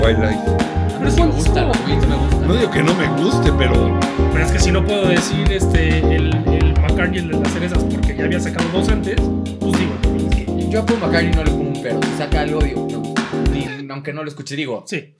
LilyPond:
<<
  \new Staff \with { instrumentName = "FM electric piano" } { \time 4/4 \key f \minor \tempo 4 = 105 <bes ees' g' aes'>8 r16 <bes ees' g' aes'>8. r16 <bes ees' g' aes'>8 r16 <bes ees' g' aes'>8 r16 <bes ees' g' aes'>8 r16 | <bes des' f' g'>8 r16 <bes des' f' g'>8. r16 <bes des' f' g'>8 r16 <bes des' f' g'>8 r16 <bes des' f' g'>8 r16 | <bes des' f' g'>8 r16 <bes des' f' g'>8. r16 <bes des' f' g'>8 r16 <bes des' f' g'>8 r16 <bes des' f' g'>8 r16 | <f, aes bes c' ees' g'>8 r16 <f, aes bes c' ees' g'>8 r16 <f, aes bes c' ees' g'>8 r16 <f, g aes bes c' ees' g'>8. r16 <f, aes bes c' ees' g'>8 r16 |
<f, aes bes c' ees' g'>8 r16 <f, aes bes c' ees' g'>8 r16 <f, aes bes c' ees' g'>8 r16 <f, aes bes c' ees' f'>8. r16 <f, aes bes c' ees' g'>8 r16 | <ees bes des' f' g'>8 r16 <ees bes des' f' g'>8 r16 <ees bes des' f' g'>8 r16 <ees bes des' f' g'>8. r16 <ees bes des' f' g'>8 r16 | }
  \new Staff \with { instrumentName = "Analog synth pad" } { \time 4/4 \key f \minor << { <aes bes g''>1 | <g des' f'>1~ | <g des' f'>1 | r1 |
r1 | r1 | } \\ { ees1~ | ees1~ | ees1 | r1 |
r1 | r1 | } >> }
  \new Staff \with { instrumentName = "Fingered electric bass" } { \clef bass \time 4/4 \key f \minor f,,8 r16 f,16 r16 f,16 r16 bes,,16 aes,,8 aes,,8 r16 aes,,16 c,16 des,16 | ees,8 r16 ees16 r16 ees16 r16 bes,16 ees,8 f,8 r16 ees,16 c,16 des,16 | ees,8 r16 ees16 r16 ees16 r16 f,16 ees,8 ees,8 r16 ees,16 des,16 ees,16 | r1 |
r1 | r1 | }
  \new DrumStaff \with { instrumentName = "Drums" } \drummode { \time 4/4 <hh bd>8 hh16 hh16 <hc hh sn>8 hh8 <hh bd>8 <hh bd>8 <hc hh sn>8 <hho bd>8 | <hh bd>8 hh8 <hc hh sn>8 hh8 <hh bd>8 <hh bd>8 <hc hh sn>8 hho8 | <hh bd>8 hh16 hh16 <hc hh sn>8 <hh bd>8 <bd sn>16 sn8 tommh16 toml8 tomfh16 tomfh16 | <hh bd>16 hh16 hh16 hh16 <hc sn>8 <hh bd>16 hh16 <hh bd>8 hh16 hh16 <hc sn>8 <hh bd>16 hh16 |
<hh bd>8 hh16 hh16 <hc sn>8 <hh bd>16 hh16 <hh bd>16 hh16 hh16 hh16 <hc sn>8 hh16 <hh bd>16 | <hh bd>8 hh16 hh16 <hc sn>8 <hh bd>16 hh16 <hh bd>16 hh16 hh16 hh16 <hc sn>16 hh16 <hh bd>16 hh16 | }
>>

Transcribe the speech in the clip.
Wildlife. A Pero mí es sí me buen gustan, disco, los a mí Wings me también. gustan. No digo que no me guste, pero Pero es que si no puedo decir este el, el McCartney, el de las cerezas, porque ya había sacado dos antes, pues digo el de Wings. Es que yo a Paul McCartney no le pongo un pero. Si saca algo, digo, me gusta. Ni, aunque no lo escuche, digo, Sí.